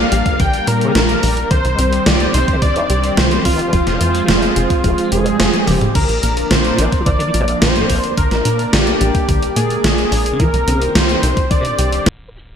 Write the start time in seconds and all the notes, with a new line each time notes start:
Already playing: G3 A#3 D4 A#4 D5 F5
0.12 A#1 G4, closed hi-hat
0.26 kick, closed hi-hat
0.40 A#1 D3 G5, kick, closed hi-hat
0.53 closed hi-hat
0.67 A#2 A#3 A#4, closed hi-hat
0.81 closed hi-hat
0.95 A#1 D3, snare, closed hi-hat
1.09 closed hi-hat
1.23 A#1 D4, open hi-hat
1.37 closed hi-hat
1.51 C2 D#3 C4 G4 C5, kick, closed hi-hat
1.65 C2, closed hi-hat
1.79 C2 C4, closed hi-hat
1.93 closed hi-hat
2.06 C2 D#3 D5, snare, closed hi-hat
2.20 closed hi-hat
2.34 C2 D#4 C5, closed hi-hat
2.48 kick, closed hi-hat
2.62 C2 D#3 D5, kick, closed hi-hat
2.76 closed hi-hat
2.90 C2 G4 D5, closed hi-hat
3.04 closed hi-hat
3.17 C2 D#3 C5, snare, closed hi-hat
3.31 closed hi-hat
3.45 C2 C4 F4, kick, open hi-hat
3.59 closed hi-hat
3.73 F1 F3 G#3 G#4, kick, closed hi-hat
3.87 F1, snare, closed hi-hat
4.01 F2 F4, closed hi-hat
4.15 closed hi-hat
4.28 F1 F3, snare, closed hi-hat
4.42 closed hi-hat
4.56 F1 G#4, closed hi-hat
4.70 kick, closed hi-hat
4.84 F1 F3, kick, closed hi-hat
4.98 closed hi-hat
5.12 F1 F3 G#4, closed hi-hat
5.26 closed hi-hat
5.40 F1 C5, snare, closed hi-hat, high tom
5.54 closed hi-hat, high tom
5.66 F1 F3 G4, open hi-hat, mid tom
5.81 closed hi-hat, mid tom
5.95 A#1 D3 F3 A#3 D4 A#4 D5, kick, closed hi-hat, crash
6.09 A#1, closed hi-hat
6.23 A#1 A#3, closed hi-hat
6.37 closed hi-hat
6.51 A#1 D3 C5, snare, closed hi-hat
6.65 closed hi-hat
6.78 A#1 D4, closed hi-hat
6.92 kick, closed hi-hat
7.06 A#1 D3 D5, kick, closed hi-hat
7.20 closed hi-hat
7.34 A#1 F4, closed hi-hat
7.48 closed hi-hat
7.62 A#1 D3 C5, snare, closed hi-hat
7.76 closed hi-hat
7.90 A#1 A#3, kick, open hi-hat
8.04 closed hi-hat
8.17 A#1 D3 A#3 A#4 D5, kick, closed hi-hat
8.31 A#1, snare, closed hi-hat
8.45 A#2 D4, closed hi-hat
8.59 closed hi-hat
8.73 A#1 D3 G4, snare, closed hi-hat
8.87 closed hi-hat
9.01 A#1 G4, closed hi-hat
9.15 kick, closed hi-hat
9.29 A#1 D3, kick, closed hi-hat
9.43 closed hi-hat
9.56 A#2 A#3 G#4, closed hi-hat
9.70 closed hi-hat
9.84 A#1 D3, snare, closed hi-hat
9.98 closed hi-hat
10.12 A#1 D4, open hi-hat
10.26 closed hi-hat
10.39 C2 D#3 C4 G4 A#4 C5, kick, closed hi-hat
10.53 C2, closed hi-hat
10.67 C2 C4, closed hi-hat
10.82 closed hi-hat
10.95 C2 D#3 C5, snare, closed hi-hat
11.09 closed hi-hat
11.23 C2 D#4, closed hi-hat
11.37 kick, closed hi-hat
11.51 C2 D#3 D5, kick, closed hi-hat
11.65 closed hi-hat
11.79 C2 G4, closed hi-hat
11.92 closed hi-hat